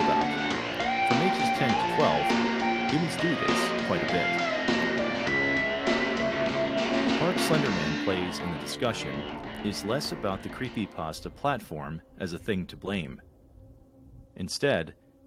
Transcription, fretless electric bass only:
0.21 0.50 D2 medium
0.51 0.79 A#1 loud
1.41 1.55 A#1 medium
1.56 1.69 A#1 loud
1.70 1.98 A#1 loud
2.29 2.44 A#1 loud
2.59 2.88 A#1 medium
2.89 3.17 F1 loud
3.78 3.93 F1 medium
3.94 4.08 F1 medium
4.08 4.36 F1 loud
4.69 4.82 F1 loud
4.98 5.26 G#2 medium
5.27 5.55 C#2 loud
6.17 6.31 C#2 medium
6.32 6.46 C#2 medium
6.46 6.74 C#2 medium
7.06 7.33 B1 medium
7.36 7.63 C#2 medium
7.66 7.94 D2 medium
8.55 8.83 D2 medium
8.84 9.27 F#2 medium
9.31 9.44 D2 medium
9.61 9.88 D2 medium
10.05 10.33 A#1 loud
10.95 11.23 A#1 medium
11.24 11.66 D2 medium
11.70 11.83 A#1 medium
12.00 12.27 G1 medium

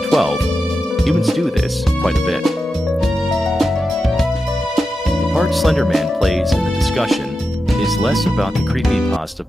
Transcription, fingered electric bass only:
0.41 0.80 E2 medium
0.99 1.12 E2 medium
1.15 1.27 A2 loud
1.58 1.84 B1 medium
1.87 2.26 C#2 medium
2.31 muted fingered electric bass stroke soft
2.75 3.00 E2 medium
3.03 3.33 F#1 loud
3.33 3.59 E1 medium
3.63 3.88 F#1 medium
4.05 4.18 A#1 medium
4.20 4.59 B1 loud
4.63 muted fingered electric bass stroke soft
5.07 5.59 E2 medium
5.65 5.91 E2 medium
6.23 6.49 E1 medium
6.52 6.92 F#1 loud
6.96 muted fingered electric bass stroke soft
7.40 7.66 E1 medium
7.69 7.82 B1 loud
7.84 7.97 A1 medium
7.99 8.12 F#1 medium
8.14 8.26 A1 medium
8.28 8.41 B1 loud
8.58 8.83 D#2 medium
8.85 9.16 E2 medium

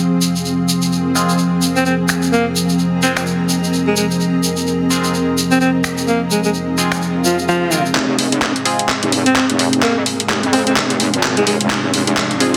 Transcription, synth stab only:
1.15 1.38 G#3 loud
1.15 1.38 C4 medium
1.15 1.38 F4 medium
1.15 1.38 G#4 loud
3.03 3.25 G#3 loud
3.03 3.25 C4 medium
3.03 3.25 F4 medium
3.03 3.25 G#4 loud
4.90 5.13 G#3 loud
4.90 5.13 C4 medium
4.90 5.13 F4 medium
4.90 5.13 G#4 loud
6.78 7.00 G#3 medium
6.78 7.00 C4 medium
6.78 7.00 F4 medium
6.78 7.00 G#4 loud
7.72 7.87 G#3 medium
7.72 7.87 C4 medium
7.72 7.87 F4 medium
7.72 7.87 A#4 medium
8.65 8.88 G#3 medium
8.65 8.88 C4 medium
8.65 8.88 F4 medium
8.65 8.88 G#4 loud
10.53 10.75 G#3 medium
10.53 10.75 C4 medium
10.53 10.75 F4 medium
10.53 10.75 G#4 loud
12.40 12.56 G#3 medium
12.40 12.56 C4 medium
12.40 12.56 F4 medium
12.40 12.56 G#4 loud

